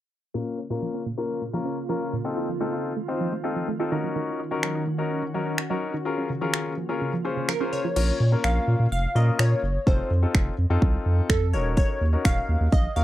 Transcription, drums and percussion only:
4.63 finger snap
5.58 finger snap
6.54 finger snap
7.49 finger snap
7.96 crash
8.44 finger snap
9.39 finger snap
9.87 kick
10.35 finger snap, kick
10.82 kick
11.30 finger snap, kick
11.77 kick
12.25 finger snap, kick
12.72 kick

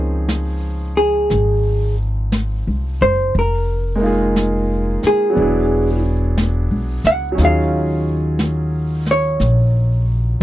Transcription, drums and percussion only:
0.29 brush sweep, snare, hi-hat pedal
1.30 brush sweep, snare
2.32 brush sweep, snare, hi-hat pedal
3.34 brush sweep
4.36 brush sweep, snare, hi-hat pedal
5.03 snare
5.36 brush sweep
6.37 brush sweep, snare, hi-hat pedal
7.05 snare
7.38 brush sweep, snare
8.39 brush sweep, snare, hi-hat pedal
9.06 snare
9.40 brush sweep, snare

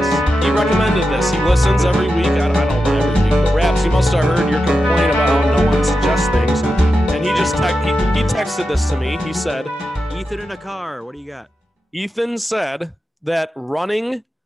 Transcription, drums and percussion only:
0.11 cowbell, high conga, low timbale, low agogo, short guiro, maracas
0.26 cowbell, low agogo, short guiro, maracas
0.42 cowbell, high conga, long guiro, maracas
0.56 high conga, low agogo, maracas
0.72 cowbell, high conga, low timbale, low agogo, short guiro, maracas
0.87 cowbell, high conga, short guiro, maracas
1.02 cowbell, high conga, low agogo, long guiro, maracas
1.18 high conga, low agogo
1.32 cowbell, high conga, low timbale, low agogo, short guiro, maracas
1.47 high conga, short guiro, maracas
1.63 cowbell, high conga, low conga, low agogo, long guiro, maracas
1.79 high conga
1.93 cowbell, high conga, low timbale, low agogo, short guiro, maracas
2.08 high conga, low agogo, short guiro, maracas
2.24 cowbell, high conga, low agogo, maracas
2.40 high conga, maracas
2.54 cowbell, high conga, low timbale, low agogo, short guiro, maracas
2.69 cowbell, low agogo, short guiro, maracas
2.85 cowbell, high conga, long guiro, maracas
3.00 high conga, low agogo, maracas
3.15 cowbell, high conga, low timbale, low agogo, short guiro, maracas
3.30 cowbell, high conga, short guiro, maracas
3.45 cowbell, high conga, low agogo, long guiro, maracas
3.61 high conga, low agogo, maracas
3.75 cowbell, high conga, low timbale, low agogo, short guiro, maracas
3.90 high conga, short guiro, maracas
4.06 cowbell, high conga, low conga, low agogo, long guiro, maracas
4.21 high conga, low conga, maracas
4.36 cowbell, high conga, low timbale, low agogo, short guiro, maracas
4.52 high conga, low agogo, short guiro, maracas
4.66 cowbell, high conga, low agogo, long guiro, maracas
4.82 high conga
4.97 cowbell, high conga, low timbale, low agogo, short guiro, maracas
5.12 cowbell, low agogo, short guiro, maracas
5.27 cowbell, high conga, maracas
5.43 high conga, low agogo
5.57 cowbell, high conga, low timbale, low agogo, short guiro, maracas
5.72 cowbell, high conga, short guiro, maracas
5.87 cowbell, high timbale, low agogo, long guiro, maracas
6.02 high timbale, low agogo, maracas
6.18 cowbell, high conga, low agogo, short guiro, maracas
6.33 high conga, high timbale, short guiro, maracas
6.48 cowbell, high conga, low conga, low timbale, low agogo, long guiro, maracas
6.63 high conga, low conga, low timbale, maracas
6.78 cowbell, high conga, low timbale, low agogo, short guiro, maracas
6.93 high conga, low timbale, low agogo, short guiro, maracas
7.08 cowbell, high conga, low agogo, long guiro, maracas
7.24 high conga, maracas
7.38 cowbell, high conga, low timbale, low agogo, short guiro, maracas
7.53 cowbell, low agogo, short guiro, maracas
7.69 cowbell, high conga, long guiro, maracas
7.84 high conga, low agogo
7.98 cowbell, high conga, low timbale, low agogo, short guiro, maracas
8.14 cowbell, high conga, short guiro, maracas
8.29 cowbell, high conga, low agogo, long guiro, maracas
8.44 high conga, low agogo, maracas
8.59 cowbell, high conga, low timbale, low agogo, short guiro, maracas
8.74 high conga, short guiro, maracas
8.89 cowbell, high conga, low conga, low agogo, long guiro, maracas
9.05 high conga
9.20 cowbell, high conga, low timbale, low agogo, short guiro, maracas
9.35 high conga, low agogo, short guiro, maracas
9.50 cowbell, high conga, low agogo, long guiro, maracas
9.65 high conga
9.80 cowbell, high conga, low timbale, low agogo, short guiro, maracas
9.95 cowbell, low agogo, short guiro, maracas
10.10 cowbell, high conga, long guiro, maracas
10.25 high conga, low agogo, maracas
10.40 cowbell, high conga, low timbale, low agogo, short guiro, maracas
10.55 cowbell, high conga, short guiro, maracas
10.70 cowbell, high conga, high timbale, low agogo, long guiro, maracas
10.86 high conga, high timbale, low agogo, maracas
11.01 cowbell, high conga, high timbale, low agogo, short guiro, maracas
11.16 high timbale, short guiro, maracas
11.31 cowbell, high conga, low conga, low timbale, low agogo, long guiro, maracas
11.46 high conga, low conga, maracas
11.61 cowbell, high conga, low agogo, short guiro, maracas
11.76 high conga, low timbale, low agogo, short guiro, maracas

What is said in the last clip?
this. He recommended this. He listens every week. I, I don't know about every week, but Rabs, you must have heard your complaint about how no one suggests things. And he just Thank tec- you, he, he texted this to me. He said, Ethan in a car. What do you got? Ethan said that running